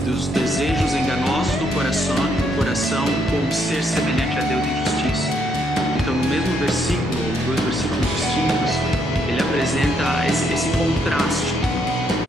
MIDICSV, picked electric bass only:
0, 0, Header, 1, 2, 480
1, 0, Start_track
1, 0, Tempo, 451467
1, 848, Time_signature, 4, 2, 24, 8
1, 13041, End_track
2, 0, Start_track
2, 0, Title_t, "Picked electric bass"
2, 0, Program_c, 0, 34
2, 117, Note_on_c, 0, 30, 77
2, 322, Note_off_c, 0, 30, 0
2, 364, Note_on_c, 0, 30, 68
2, 566, Note_off_c, 0, 30, 0
2, 607, Note_on_c, 0, 37, 75
2, 808, Note_off_c, 0, 37, 0
2, 849, Note_on_c, 0, 30, 86
2, 1078, Note_off_c, 0, 30, 0
2, 1091, Note_on_c, 0, 30, 72
2, 1319, Note_off_c, 0, 30, 0
2, 1330, Note_on_c, 0, 30, 88
2, 1559, Note_off_c, 0, 30, 0
2, 1581, Note_on_c, 0, 30, 70
2, 1805, Note_off_c, 0, 30, 0
2, 1814, Note_on_c, 0, 37, 79
2, 2039, Note_off_c, 0, 37, 0
2, 2045, Note_on_c, 0, 30, 84
2, 2277, Note_off_c, 0, 30, 0
2, 2292, Note_on_c, 0, 30, 73
2, 2750, Note_off_c, 0, 30, 0
2, 2774, Note_on_c, 0, 33, 84
2, 2991, Note_off_c, 0, 33, 0
2, 2997, Note_on_c, 0, 40, 81
2, 3232, Note_off_c, 0, 40, 0
2, 3246, Note_on_c, 0, 33, 78
2, 3477, Note_off_c, 0, 33, 0
2, 3486, Note_on_c, 0, 33, 82
2, 3717, Note_off_c, 0, 33, 0
2, 3724, Note_on_c, 0, 33, 73
2, 3956, Note_off_c, 0, 33, 0
2, 3967, Note_on_c, 0, 33, 83
2, 4197, Note_off_c, 0, 33, 0
2, 4209, Note_on_c, 0, 38, 76
2, 4438, Note_off_c, 0, 38, 0
2, 4445, Note_on_c, 0, 38, 79
2, 4671, Note_off_c, 0, 38, 0
2, 4677, Note_on_c, 0, 38, 88
2, 4912, Note_off_c, 0, 38, 0
2, 4923, Note_on_c, 0, 38, 78
2, 5155, Note_off_c, 0, 38, 0
2, 5169, Note_on_c, 0, 38, 87
2, 5399, Note_off_c, 0, 38, 0
2, 5408, Note_on_c, 0, 38, 76
2, 5638, Note_off_c, 0, 38, 0
2, 5659, Note_on_c, 0, 45, 74
2, 5883, Note_off_c, 0, 45, 0
2, 5892, Note_on_c, 0, 38, 77
2, 6120, Note_off_c, 0, 38, 0
2, 6132, Note_on_c, 0, 38, 75
2, 6360, Note_off_c, 0, 38, 0
2, 6367, Note_on_c, 0, 28, 73
2, 6597, Note_off_c, 0, 28, 0
2, 6610, Note_on_c, 0, 28, 95
2, 6839, Note_off_c, 0, 28, 0
2, 6852, Note_on_c, 0, 35, 86
2, 7080, Note_off_c, 0, 35, 0
2, 7087, Note_on_c, 0, 28, 85
2, 7317, Note_off_c, 0, 28, 0
2, 7337, Note_on_c, 0, 28, 85
2, 7562, Note_off_c, 0, 28, 0
2, 7571, Note_on_c, 0, 28, 86
2, 7799, Note_off_c, 0, 28, 0
2, 7809, Note_on_c, 0, 28, 89
2, 8029, Note_off_c, 0, 28, 0
2, 8035, Note_on_c, 0, 33, 82
2, 8271, Note_off_c, 0, 33, 0
2, 8290, Note_on_c, 0, 28, 80
2, 8519, Note_off_c, 0, 28, 0
2, 8536, Note_on_c, 0, 28, 102
2, 8743, Note_off_c, 0, 28, 0
2, 8771, Note_on_c, 0, 28, 76
2, 8980, Note_off_c, 0, 28, 0
2, 9007, Note_on_c, 0, 38, 93
2, 9218, Note_off_c, 0, 38, 0
2, 9247, Note_on_c, 0, 28, 84
2, 9458, Note_off_c, 0, 28, 0
2, 9496, Note_on_c, 0, 38, 91
2, 9703, Note_off_c, 0, 38, 0
2, 9739, Note_on_c, 0, 28, 89
2, 9944, Note_off_c, 0, 28, 0
2, 9974, Note_on_c, 0, 28, 75
2, 10182, Note_off_c, 0, 28, 0
2, 10208, Note_on_c, 0, 28, 89
2, 10419, Note_off_c, 0, 28, 0
2, 10456, Note_on_c, 0, 28, 95
2, 10663, Note_off_c, 0, 28, 0
2, 10679, Note_on_c, 0, 28, 88
2, 10893, Note_off_c, 0, 28, 0
2, 10932, Note_on_c, 0, 28, 85
2, 11141, Note_off_c, 0, 28, 0
2, 11160, Note_on_c, 0, 28, 87
2, 11375, Note_off_c, 0, 28, 0
2, 11415, Note_on_c, 0, 28, 86
2, 11623, Note_off_c, 0, 28, 0
2, 11659, Note_on_c, 0, 28, 102
2, 11865, Note_off_c, 0, 28, 0
2, 11890, Note_on_c, 0, 28, 77
2, 12100, Note_off_c, 0, 28, 0
2, 12135, Note_on_c, 0, 28, 87
2, 12344, Note_off_c, 0, 28, 0
2, 12370, Note_on_c, 0, 35, 97
2, 12581, Note_off_c, 0, 35, 0
2, 12598, Note_on_c, 0, 35, 83
2, 12814, Note_off_c, 0, 35, 0
2, 12837, Note_on_c, 0, 33, 86
2, 13041, Note_off_c, 0, 33, 0
2, 13041, End_track
0, 0, End_of_file